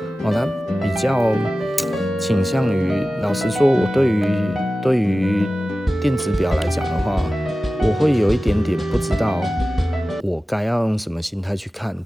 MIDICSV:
0, 0, Header, 1, 6, 480
1, 0, Start_track
1, 0, Key_signature, 1, "minor"
1, 0, Tempo, 650759
1, 496, Time_signature, 4, 2, 24, 8
1, 7526, End_track
2, 0, Start_track
2, 0, Title_t, "Grand piano"
2, 0, Program_c, 0, 0
2, 0, Note_on_c, 0, 72, 95
2, 231, Note_on_c, 0, 74, 92
2, 270, Note_off_c, 0, 72, 0
2, 601, Note_on_c, 0, 76, 91
2, 614, Note_off_c, 0, 74, 0
2, 705, Note_on_c, 0, 79, 98
2, 732, Note_off_c, 0, 76, 0
2, 1070, Note_on_c, 0, 76, 76
2, 1091, Note_off_c, 0, 79, 0
2, 1107, Note_off_c, 0, 76, 0
2, 1183, Note_on_c, 0, 74, 80
2, 1423, Note_on_c, 0, 73, 98
2, 1446, Note_off_c, 0, 74, 0
2, 2129, Note_off_c, 0, 73, 0
2, 2137, Note_on_c, 0, 75, 84
2, 2489, Note_off_c, 0, 75, 0
2, 2516, Note_on_c, 0, 76, 87
2, 2553, Note_off_c, 0, 76, 0
2, 2622, Note_on_c, 0, 78, 90
2, 3088, Note_off_c, 0, 78, 0
2, 3108, Note_on_c, 0, 75, 77
2, 3361, Note_on_c, 0, 78, 80
2, 3368, Note_off_c, 0, 75, 0
2, 3817, Note_off_c, 0, 78, 0
2, 4802, Note_on_c, 0, 76, 93
2, 4918, Note_off_c, 0, 76, 0
2, 4923, Note_on_c, 0, 79, 90
2, 5023, Note_on_c, 0, 78, 96
2, 5051, Note_off_c, 0, 79, 0
2, 5396, Note_on_c, 0, 76, 80
2, 5409, Note_off_c, 0, 78, 0
2, 5499, Note_on_c, 0, 75, 81
2, 5516, Note_off_c, 0, 76, 0
2, 5751, Note_on_c, 0, 78, 85
2, 5764, Note_off_c, 0, 75, 0
2, 6096, Note_off_c, 0, 78, 0
2, 6718, Note_on_c, 0, 76, 90
2, 6845, Note_on_c, 0, 79, 78
2, 6850, Note_off_c, 0, 76, 0
2, 6950, Note_on_c, 0, 78, 102
2, 6960, Note_off_c, 0, 79, 0
2, 7325, Note_on_c, 0, 76, 83
2, 7333, Note_off_c, 0, 78, 0
2, 7362, Note_off_c, 0, 76, 0
2, 7440, Note_on_c, 0, 74, 84
2, 7526, Note_off_c, 0, 74, 0
2, 7526, End_track
3, 0, Start_track
3, 0, Title_t, "Clarinet"
3, 0, Program_c, 1, 71
3, 0, Note_on_c, 1, 69, 92
3, 270, Note_off_c, 1, 69, 0
3, 488, Note_on_c, 1, 67, 104
3, 1454, Note_on_c, 1, 70, 102
3, 1465, Note_off_c, 1, 67, 0
3, 2410, Note_off_c, 1, 70, 0
3, 2415, Note_on_c, 1, 71, 123
3, 3625, Note_off_c, 1, 71, 0
3, 3853, Note_on_c, 1, 71, 104
3, 4336, Note_on_c, 1, 69, 104
3, 4347, Note_off_c, 1, 71, 0
3, 4812, Note_on_c, 1, 67, 94
3, 4824, Note_off_c, 1, 69, 0
3, 5282, Note_off_c, 1, 67, 0
3, 5287, Note_on_c, 1, 66, 92
3, 6221, Note_off_c, 1, 66, 0
3, 6253, Note_on_c, 1, 67, 105
3, 6985, Note_off_c, 1, 67, 0
3, 7211, Note_on_c, 1, 69, 93
3, 7526, Note_off_c, 1, 69, 0
3, 7526, End_track
4, 0, Start_track
4, 0, Title_t, "Nylon-string guitar"
4, 0, Program_c, 2, 24
4, 0, Note_on_c, 2, 60, 57
4, 0, Note_on_c, 2, 67, 55
4, 12, Note_on_c, 2, 52, 54
4, 94, Note_off_c, 2, 60, 0
4, 97, Note_off_c, 2, 67, 0
4, 140, Note_on_c, 2, 59, 58
4, 143, Note_on_c, 2, 60, 62
4, 148, Note_on_c, 2, 67, 64
4, 460, Note_off_c, 2, 59, 0
4, 460, Note_off_c, 2, 60, 0
4, 461, Note_off_c, 2, 67, 0
4, 469, Note_off_c, 2, 52, 0
4, 498, Note_on_c, 2, 43, 58
4, 500, Note_on_c, 2, 53, 57
4, 504, Note_on_c, 2, 59, 60
4, 505, Note_on_c, 2, 62, 63
4, 805, Note_off_c, 2, 53, 0
4, 807, Note_off_c, 2, 59, 0
4, 809, Note_off_c, 2, 62, 0
4, 953, Note_off_c, 2, 43, 0
4, 979, Note_on_c, 2, 50, 57
4, 981, Note_on_c, 2, 53, 59
4, 983, Note_on_c, 2, 59, 60
4, 985, Note_on_c, 2, 62, 59
4, 1202, Note_off_c, 2, 53, 0
4, 1203, Note_off_c, 2, 59, 0
4, 1205, Note_off_c, 2, 62, 0
4, 1321, Note_on_c, 2, 52, 58
4, 1326, Note_on_c, 2, 58, 56
4, 1328, Note_on_c, 2, 61, 61
4, 1433, Note_off_c, 2, 50, 0
4, 1458, Note_on_c, 2, 42, 60
4, 1649, Note_off_c, 2, 52, 0
4, 1651, Note_off_c, 2, 58, 0
4, 1653, Note_off_c, 2, 61, 0
4, 1690, Note_on_c, 2, 52, 50
4, 1696, Note_on_c, 2, 58, 55
4, 1697, Note_on_c, 2, 61, 57
4, 1912, Note_off_c, 2, 42, 0
4, 1937, Note_on_c, 2, 49, 60
4, 2014, Note_off_c, 2, 52, 0
4, 2016, Note_off_c, 2, 58, 0
4, 2017, Note_off_c, 2, 61, 0
4, 2067, Note_on_c, 2, 52, 58
4, 2071, Note_on_c, 2, 58, 55
4, 2071, Note_on_c, 2, 61, 64
4, 2382, Note_off_c, 2, 52, 0
4, 2383, Note_off_c, 2, 58, 0
4, 2384, Note_off_c, 2, 61, 0
4, 2391, Note_off_c, 2, 49, 0
4, 2418, Note_on_c, 2, 47, 58
4, 2422, Note_on_c, 2, 54, 54
4, 2423, Note_on_c, 2, 57, 54
4, 2428, Note_on_c, 2, 63, 71
4, 2641, Note_off_c, 2, 54, 0
4, 2644, Note_off_c, 2, 57, 0
4, 2645, Note_off_c, 2, 63, 0
4, 2759, Note_on_c, 2, 54, 65
4, 2762, Note_on_c, 2, 57, 61
4, 2766, Note_on_c, 2, 63, 66
4, 2872, Note_off_c, 2, 47, 0
4, 2897, Note_on_c, 2, 42, 57
4, 3088, Note_off_c, 2, 54, 0
4, 3089, Note_off_c, 2, 57, 0
4, 3091, Note_off_c, 2, 63, 0
4, 3134, Note_on_c, 2, 54, 51
4, 3139, Note_on_c, 2, 57, 47
4, 3141, Note_on_c, 2, 63, 63
4, 3336, Note_off_c, 2, 54, 0
4, 3337, Note_off_c, 2, 57, 0
4, 3337, Note_off_c, 2, 63, 0
4, 3351, Note_off_c, 2, 42, 0
4, 3380, Note_on_c, 2, 47, 58
4, 3381, Note_on_c, 2, 54, 60
4, 3385, Note_on_c, 2, 63, 57
4, 3386, Note_on_c, 2, 57, 59
4, 3602, Note_off_c, 2, 54, 0
4, 3603, Note_off_c, 2, 57, 0
4, 3604, Note_off_c, 2, 63, 0
4, 3718, Note_on_c, 2, 54, 56
4, 3721, Note_on_c, 2, 57, 68
4, 3727, Note_on_c, 2, 63, 61
4, 3833, Note_off_c, 2, 47, 0
4, 3854, Note_on_c, 2, 42, 55
4, 3928, Note_off_c, 2, 54, 0
4, 3928, Note_off_c, 2, 57, 0
4, 3929, Note_off_c, 2, 63, 0
4, 3978, Note_on_c, 2, 54, 62
4, 3982, Note_on_c, 2, 57, 54
4, 3986, Note_on_c, 2, 63, 63
4, 4177, Note_off_c, 2, 54, 0
4, 4179, Note_off_c, 2, 57, 0
4, 4181, Note_off_c, 2, 63, 0
4, 4197, Note_on_c, 2, 59, 59
4, 4200, Note_on_c, 2, 62, 62
4, 4202, Note_on_c, 2, 67, 67
4, 4309, Note_off_c, 2, 42, 0
4, 4332, Note_on_c, 2, 52, 57
4, 4646, Note_off_c, 2, 59, 0
4, 4648, Note_off_c, 2, 62, 0
4, 4648, Note_off_c, 2, 67, 0
4, 4788, Note_off_c, 2, 52, 0
4, 4811, Note_on_c, 2, 47, 59
4, 4814, Note_on_c, 2, 59, 59
4, 4817, Note_on_c, 2, 62, 60
4, 4818, Note_on_c, 2, 67, 68
4, 5038, Note_off_c, 2, 59, 0
4, 5038, Note_off_c, 2, 62, 0
4, 5041, Note_off_c, 2, 67, 0
4, 5152, Note_on_c, 2, 59, 64
4, 5157, Note_on_c, 2, 63, 65
4, 5160, Note_on_c, 2, 66, 71
4, 5269, Note_off_c, 2, 47, 0
4, 5295, Note_on_c, 2, 51, 54
4, 5484, Note_off_c, 2, 59, 0
4, 5486, Note_off_c, 2, 63, 0
4, 5488, Note_off_c, 2, 66, 0
4, 5523, Note_on_c, 2, 59, 57
4, 5527, Note_on_c, 2, 63, 50
4, 5529, Note_on_c, 2, 66, 62
4, 5750, Note_off_c, 2, 51, 0
4, 5753, Note_off_c, 2, 59, 0
4, 5755, Note_off_c, 2, 63, 0
4, 5756, Note_off_c, 2, 66, 0
4, 5772, Note_on_c, 2, 51, 57
4, 5899, Note_on_c, 2, 59, 60
4, 5899, Note_on_c, 2, 63, 59
4, 5901, Note_on_c, 2, 66, 67
4, 6217, Note_off_c, 2, 63, 0
4, 6218, Note_off_c, 2, 59, 0
4, 6219, Note_off_c, 2, 66, 0
4, 6229, Note_off_c, 2, 51, 0
4, 6249, Note_on_c, 2, 52, 63
4, 6249, Note_on_c, 2, 59, 61
4, 6252, Note_on_c, 2, 62, 57
4, 6257, Note_on_c, 2, 67, 72
4, 6692, Note_off_c, 2, 59, 0
4, 6695, Note_off_c, 2, 62, 0
4, 6696, Note_off_c, 2, 67, 0
4, 6708, Note_off_c, 2, 52, 0
4, 6732, Note_on_c, 2, 47, 59
4, 6735, Note_on_c, 2, 59, 64
4, 6738, Note_on_c, 2, 62, 58
4, 6741, Note_on_c, 2, 67, 68
4, 7055, Note_off_c, 2, 59, 0
4, 7058, Note_off_c, 2, 62, 0
4, 7059, Note_off_c, 2, 67, 0
4, 7073, Note_on_c, 2, 59, 61
4, 7077, Note_on_c, 2, 60, 61
4, 7080, Note_on_c, 2, 67, 63
4, 7190, Note_off_c, 2, 47, 0
4, 7213, Note_on_c, 2, 52, 61
4, 7405, Note_off_c, 2, 59, 0
4, 7408, Note_off_c, 2, 60, 0
4, 7408, Note_off_c, 2, 67, 0
4, 7442, Note_on_c, 2, 59, 58
4, 7447, Note_on_c, 2, 60, 52
4, 7452, Note_on_c, 2, 67, 57
4, 7526, Note_off_c, 2, 52, 0
4, 7526, Note_off_c, 2, 59, 0
4, 7526, Note_off_c, 2, 60, 0
4, 7526, Note_off_c, 2, 67, 0
4, 7526, End_track
5, 0, Start_track
5, 0, Title_t, "Upright bass"
5, 0, Program_c, 3, 32
5, 4329, Note_on_c, 3, 40, 87
5, 4739, Note_off_c, 3, 40, 0
5, 4812, Note_on_c, 3, 40, 90
5, 5119, Note_off_c, 3, 40, 0
5, 5138, Note_on_c, 3, 35, 73
5, 5255, Note_off_c, 3, 35, 0
5, 5290, Note_on_c, 3, 39, 100
5, 5495, Note_off_c, 3, 39, 0
5, 5769, Note_on_c, 3, 42, 89
5, 6179, Note_off_c, 3, 42, 0
5, 6250, Note_on_c, 3, 40, 102
5, 6660, Note_off_c, 3, 40, 0
5, 6730, Note_on_c, 3, 40, 90
5, 7038, Note_off_c, 3, 40, 0
5, 7060, Note_on_c, 3, 35, 83
5, 7176, Note_off_c, 3, 35, 0
5, 7213, Note_on_c, 3, 40, 109
5, 7417, Note_off_c, 3, 40, 0
5, 7526, End_track
6, 0, Start_track
6, 0, Title_t, "Drums"
6, 4330, Note_on_c, 9, 36, 69
6, 4330, Note_on_c, 9, 51, 45
6, 4403, Note_off_c, 9, 51, 0
6, 4404, Note_off_c, 9, 36, 0
6, 4561, Note_on_c, 9, 37, 67
6, 4561, Note_on_c, 9, 51, 48
6, 4635, Note_off_c, 9, 37, 0
6, 4635, Note_off_c, 9, 51, 0
6, 4674, Note_on_c, 9, 36, 68
6, 4675, Note_on_c, 9, 51, 47
6, 4747, Note_off_c, 9, 36, 0
6, 4748, Note_off_c, 9, 51, 0
6, 4811, Note_on_c, 9, 36, 83
6, 4813, Note_on_c, 9, 37, 72
6, 4813, Note_on_c, 9, 51, 48
6, 4885, Note_off_c, 9, 36, 0
6, 4886, Note_off_c, 9, 37, 0
6, 4886, Note_off_c, 9, 51, 0
6, 5046, Note_on_c, 9, 37, 72
6, 5046, Note_on_c, 9, 51, 48
6, 5119, Note_off_c, 9, 37, 0
6, 5119, Note_off_c, 9, 51, 0
6, 5153, Note_on_c, 9, 51, 45
6, 5154, Note_on_c, 9, 36, 66
6, 5227, Note_off_c, 9, 36, 0
6, 5227, Note_off_c, 9, 51, 0
6, 5290, Note_on_c, 9, 36, 66
6, 5291, Note_on_c, 9, 37, 62
6, 5291, Note_on_c, 9, 51, 49
6, 5364, Note_off_c, 9, 36, 0
6, 5365, Note_off_c, 9, 37, 0
6, 5365, Note_off_c, 9, 51, 0
6, 5520, Note_on_c, 9, 51, 48
6, 5593, Note_off_c, 9, 51, 0
6, 5630, Note_on_c, 9, 37, 66
6, 5630, Note_on_c, 9, 51, 48
6, 5633, Note_on_c, 9, 36, 64
6, 5703, Note_off_c, 9, 37, 0
6, 5703, Note_off_c, 9, 51, 0
6, 5707, Note_off_c, 9, 36, 0
6, 5768, Note_on_c, 9, 51, 54
6, 5770, Note_on_c, 9, 36, 82
6, 5842, Note_off_c, 9, 51, 0
6, 5843, Note_off_c, 9, 36, 0
6, 5895, Note_on_c, 9, 37, 62
6, 5969, Note_off_c, 9, 37, 0
6, 6000, Note_on_c, 9, 51, 50
6, 6074, Note_off_c, 9, 51, 0
6, 6115, Note_on_c, 9, 36, 67
6, 6115, Note_on_c, 9, 37, 67
6, 6115, Note_on_c, 9, 51, 52
6, 6189, Note_off_c, 9, 36, 0
6, 6189, Note_off_c, 9, 37, 0
6, 6189, Note_off_c, 9, 51, 0
6, 6251, Note_on_c, 9, 36, 62
6, 6252, Note_on_c, 9, 51, 48
6, 6325, Note_off_c, 9, 36, 0
6, 6326, Note_off_c, 9, 51, 0
6, 6479, Note_on_c, 9, 37, 66
6, 6479, Note_on_c, 9, 51, 53
6, 6553, Note_off_c, 9, 37, 0
6, 6553, Note_off_c, 9, 51, 0
6, 6589, Note_on_c, 9, 51, 52
6, 6594, Note_on_c, 9, 36, 73
6, 6662, Note_off_c, 9, 51, 0
6, 6667, Note_off_c, 9, 36, 0
6, 6727, Note_on_c, 9, 37, 67
6, 6727, Note_on_c, 9, 51, 47
6, 6731, Note_on_c, 9, 36, 84
6, 6801, Note_off_c, 9, 37, 0
6, 6801, Note_off_c, 9, 51, 0
6, 6805, Note_off_c, 9, 36, 0
6, 6961, Note_on_c, 9, 37, 69
6, 6961, Note_on_c, 9, 51, 54
6, 7035, Note_off_c, 9, 37, 0
6, 7035, Note_off_c, 9, 51, 0
6, 7077, Note_on_c, 9, 36, 67
6, 7078, Note_on_c, 9, 51, 53
6, 7151, Note_off_c, 9, 36, 0
6, 7152, Note_off_c, 9, 51, 0
6, 7214, Note_on_c, 9, 36, 67
6, 7214, Note_on_c, 9, 37, 67
6, 7214, Note_on_c, 9, 51, 45
6, 7288, Note_off_c, 9, 36, 0
6, 7288, Note_off_c, 9, 37, 0
6, 7288, Note_off_c, 9, 51, 0
6, 7448, Note_on_c, 9, 51, 48
6, 7521, Note_off_c, 9, 51, 0
6, 7526, End_track
0, 0, End_of_file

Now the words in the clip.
哦，他比较倾向于，老实说，我对于对于电子表来讲的话，我会有一点点不知道我该要用什么心态去看。